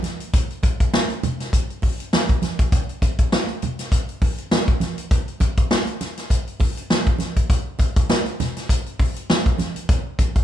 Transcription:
0.03 snare soft
0.03 closed hi-hat medium
0.03 high conga medium
0.20 closed hi-hat medium
0.33 kick loud
0.33 closed hi-hat medium
0.33 muted conga soft
0.50 closed hi-hat soft
0.63 kick loud
0.63 closed hi-hat medium
0.63 muted conga medium
0.80 kick loud
0.80 closed hi-hat medium
0.94 snare loud
0.94 high conga medium
1.10 closed hi-hat soft
1.23 closed hi-hat medium
1.23 muted conga medium
1.23 low conga medium
1.40 snare soft
1.40 closed hi-hat medium
1.53 kick loud
1.53 closed hi-hat loud
1.70 closed hi-hat soft
1.82 kick medium
1.82 open hi-hat medium
1.82 muted conga soft
2.00 closed hi-hat medium
2.13 snare loud
2.13 high conga medium
2.29 kick loud
2.29 closed hi-hat soft
2.42 snare soft
2.42 closed hi-hat medium
2.42 high conga medium
2.59 kick medium
2.59 closed hi-hat medium
2.72 kick loud
2.72 closed hi-hat medium
2.89 closed hi-hat soft
3.02 kick medium
3.02 closed hi-hat medium
3.02 muted conga medium
3.19 kick loud
3.19 closed hi-hat medium
3.32 snare loud
3.32 high conga medium
3.48 closed hi-hat soft
3.62 closed hi-hat medium
3.62 muted conga medium
3.62 low conga medium
3.79 snare soft
3.79 closed hi-hat medium
3.92 kick loud
3.92 closed hi-hat loud
4.09 closed hi-hat soft
4.22 kick medium
4.22 open hi-hat medium
4.22 muted conga soft
4.38 closed hi-hat medium
4.51 snare loud
4.51 high conga medium
4.68 kick loud
4.68 closed hi-hat soft
4.80 snare soft
4.80 closed hi-hat medium
4.80 high conga medium
4.98 closed hi-hat medium
5.11 kick loud
5.11 closed hi-hat medium
5.28 closed hi-hat soft
5.40 kick medium
5.40 closed hi-hat medium
5.40 muted conga medium
5.57 kick loud
5.57 closed hi-hat medium
5.71 snare loud
5.71 high conga medium
5.87 closed hi-hat soft
6.01 snare soft
6.01 closed hi-hat medium
6.01 muted conga medium
6.17 snare soft
6.17 closed hi-hat medium
6.30 kick loud
6.30 closed hi-hat loud
6.47 closed hi-hat soft
6.60 kick medium
6.60 open hi-hat medium
6.60 muted conga soft
6.77 closed hi-hat medium
6.90 snare loud
6.90 high conga medium
7.07 kick medium
7.07 closed hi-hat soft
7.18 snare soft
7.18 closed hi-hat medium
7.18 high conga medium
7.36 kick medium
7.36 closed hi-hat medium
7.50 kick loud
7.50 closed hi-hat medium
7.79 kick loud
7.79 closed hi-hat medium
7.79 muted conga medium
7.96 kick loud
7.96 closed hi-hat medium
8.10 snare loud
8.10 high conga medium
8.26 closed hi-hat soft
8.40 snare soft
8.40 closed hi-hat medium
8.40 muted conga medium
8.40 low conga medium
8.57 snare soft
8.57 closed hi-hat medium
8.69 kick medium
8.69 closed hi-hat loud
8.86 closed hi-hat soft
8.99 kick medium
8.99 open hi-hat medium
8.99 muted conga medium
9.16 closed hi-hat medium
9.30 snare loud
9.30 high conga medium
9.46 kick loud
9.46 closed hi-hat soft
9.59 snare soft
9.59 closed hi-hat medium
9.59 high conga medium
9.76 closed hi-hat medium
9.89 kick loud
9.89 closed hi-hat medium
9.89 muted conga soft
10.19 kick medium
10.19 closed hi-hat medium
10.19 muted conga medium
10.36 kick medium
10.36 closed hi-hat medium

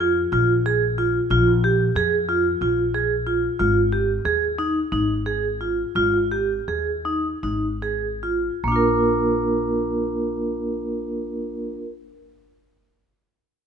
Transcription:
0.00 0.25 F2 medium
0.00 0.19 F4 medium
0.32 1.18 A#1 medium
0.32 0.51 F4 medium
0.66 0.84 G#4 medium
0.98 1.17 F4 medium
1.30 1.88 A#1 medium
1.30 1.49 F4 medium
1.64 1.82 G4 medium
1.95 2.53 F2 medium
1.95 2.15 G#4 medium
2.29 2.47 F4 medium
2.61 3.47 A#1 medium
2.61 2.80 F4 medium
2.95 3.13 G#4 medium
3.27 3.45 F4 medium
3.60 4.17 G#1 medium
3.60 3.78 F4 medium
3.92 4.11 G4 soft
4.25 4.84 D#2 medium
4.25 4.44 G#4 medium
4.58 4.78 D#4 medium
4.92 5.83 G#1 medium
4.92 5.12 D#4 medium
5.26 5.46 G#4 medium
5.61 5.81 F4 soft
5.95 6.59 G#1 medium
5.95 6.16 F4 medium
6.32 6.52 G4 medium
6.68 7.34 D#2 medium
6.68 6.89 G#4 medium
7.05 7.27 D#4 soft
7.43 8.48 G#1 medium
7.43 7.65 D#4 medium
7.82 8.05 G#4 soft
8.23 8.46 F4 soft
8.64 11.74 A#1 medium
8.64 11.74 A#3 soft
8.68 11.78 D4 soft
8.72 11.82 F4 soft
8.72 11.86 A#4 soft

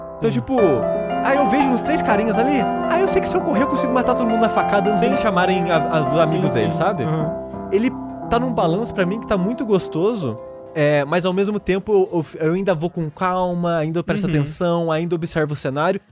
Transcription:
0.00 0.52 C2 soft
0.00 0.53 E3 soft
0.00 0.53 G3 soft
0.00 0.54 C4 soft
0.00 0.60 E4 soft
0.00 0.60 G4 soft
0.00 0.60 C5 medium
0.58 2.07 C2 soft
0.58 0.85 D5 medium
0.77 1.04 F3 soft
0.82 1.09 E5 medium
0.95 1.21 G#3 soft
1.10 1.38 C4 soft
1.10 1.35 F5 medium
1.28 1.55 F4 soft
1.36 1.61 G5 medium
1.45 1.71 G#3 soft
1.60 1.88 F3 soft
1.60 1.85 G#5 medium
1.78 2.04 C3 soft
1.85 2.10 F5 medium
1.93 2.10 F3 soft
2.10 3.52 C2 soft
2.10 2.35 D5 medium
2.27 2.53 F3 soft
2.34 2.59 G5 medium
2.44 2.69 G3 soft
2.59 2.85 B3 soft
2.59 2.83 F5 medium
2.76 3.02 F4 soft
2.83 3.07 E5 medium
2.94 3.18 G3 soft
3.07 3.34 F3 soft
3.07 3.55 D5 medium
3.24 3.49 G2 soft
3.40 3.56 F3 soft
3.55 5.10 C2 soft
3.55 3.80 C5 medium
3.72 3.99 F3 soft
3.78 4.04 D5 medium
3.88 4.15 A3 soft
4.04 4.33 C4 soft
4.04 4.31 E5 medium
4.22 4.51 F4 soft
4.29 4.57 F5 medium
4.40 4.69 A3 soft
4.56 4.87 F3 soft
4.56 4.85 G5 medium
4.75 5.05 C3 soft
4.85 5.13 F5 medium
4.94 5.13 F3 soft
5.12 7.16 C2 soft
5.12 5.42 D5 medium
5.33 5.65 F3 soft
5.41 5.72 G5 medium
5.53 5.86 G3 soft
5.73 6.09 B3 soft
5.73 6.06 F5 medium
5.97 6.34 F4 soft
6.06 6.43 E5 medium
6.20 6.59 G3 soft
6.43 6.86 F3 soft
6.43 7.21 D5 soft
6.69 7.11 G2 soft
6.97 7.21 F3 soft
7.19 11.20 C2 soft
7.19 11.19 E5 soft
7.53 11.54 G2 soft
7.88 11.88 C3 soft
8.22 12.23 E3 soft
8.59 12.60 G3 soft
8.98 12.84 C4 soft
9.38 12.84 E4 soft
9.79 12.84 G4 soft
10.22 12.84 C5 soft

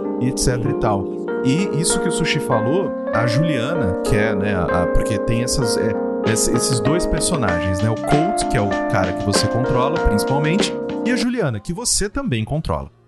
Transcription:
0.00 0.63 G3 medium
0.00 0.04 G#3 medium
0.00 1.60 G#3 medium
0.00 1.30 A#3 medium
0.00 0.05 D4 medium
0.00 0.69 G4 medium
0.00 1.58 G#4 medium
0.00 2.54 A4 medium
0.00 1.28 A#4 medium
0.00 2.54 D5 medium
0.04 2.49 C4 medium
0.04 2.49 D4 medium
0.66 1.25 F3 medium
0.66 1.30 F4 medium
1.28 1.58 A#3 medium
1.28 1.57 A#4 medium
1.58 1.89 G#3 medium
1.58 1.91 G#4 medium
1.90 2.49 A#3 medium
1.90 2.54 A#4 medium
2.52 2.95 G3 medium
2.52 2.95 A#3 soft
2.52 3.05 C4 medium
2.52 3.04 C5 medium
3.07 3.14 C#5 medium
3.14 3.73 D4 medium
3.14 3.78 D5 medium
3.75 4.06 A#3 medium
3.75 4.08 A#4 medium
4.06 4.66 G#3 medium
4.06 4.36 A#3 soft
4.06 4.36 C4 medium
4.06 4.35 G4 soft
4.06 4.71 G#4 medium
4.69 5.59 C4 medium
4.69 5.65 C5 medium
5.62 5.93 A#3 medium
5.62 6.26 A#4 medium
5.94 6.36 G3 medium
5.94 6.36 A#3 medium
5.94 6.36 C4 medium
6.24 6.54 G#3 medium
6.24 6.53 G#4 medium
6.24 snare medium
6.54 6.85 G#3 medium
6.54 6.87 G#4 medium
6.54 high tom medium
6.73 high tom medium
6.85 7.45 D#4 medium
6.85 7.50 D#5 loud
6.85 mid tom medium
7.18 floor tom medium
7.34 floor tom medium
7.48 7.74 A#1 loud
7.48 8.01 D4 medium
7.48 8.05 D5 loud
7.48 kick loud
7.48 closed hi-hat medium
7.65 closed hi-hat soft
7.79 closed hi-hat medium
7.96 8.08 C2 medium
7.96 closed hi-hat soft
8.04 8.10 E5 medium
8.09 8.69 F4 medium
8.09 8.74 F5 loud
8.09 snare loud
8.09 closed hi-hat medium
8.41 9.31 G#3 medium
8.41 9.31 C4 medium
8.41 8.72 D4 medium
8.41 kick medium
8.41 closed hi-hat medium
8.58 closed hi-hat medium
8.71 9.31 D4 medium
8.71 9.36 D5 medium
8.71 closed hi-hat medium
9.04 9.43 G#1 medium
9.04 kick medium
9.04 snare soft
9.04 closed hi-hat medium
9.20 closed hi-hat medium
9.34 9.64 C4 medium
9.34 9.66 C5 loud
9.34 snare loud
9.34 closed hi-hat medium
9.51 closed hi-hat soft
9.64 9.95 A#3 medium
9.64 9.93 A#4 medium
9.64 open hi-hat medium
9.82 closed hi-hat soft
9.96 10.22 A#1 loud
9.96 10.86 A#3 medium
9.96 10.85 A#4 medium
9.96 kick loud
9.96 closed hi-hat medium
10.27 closed hi-hat medium
10.44 10.90 D2 medium
10.44 closed hi-hat soft
10.58 snare loud
10.58 closed hi-hat medium
10.89 11.23 A#1 medium
10.89 11.23 G#3 medium
10.89 11.23 C4 medium
10.89 11.23 D4 medium
10.89 kick medium
10.89 closed hi-hat medium
11.06 closed hi-hat medium

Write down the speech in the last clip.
e etc Sim. e tal. E isso que o Sushi falou, a Juliana, que é, né, a, a- porque tem essas é, esse- esses dois personagens, né, o Colt, que é o cara que você controla principalmente, e a Juliana, que você também controla.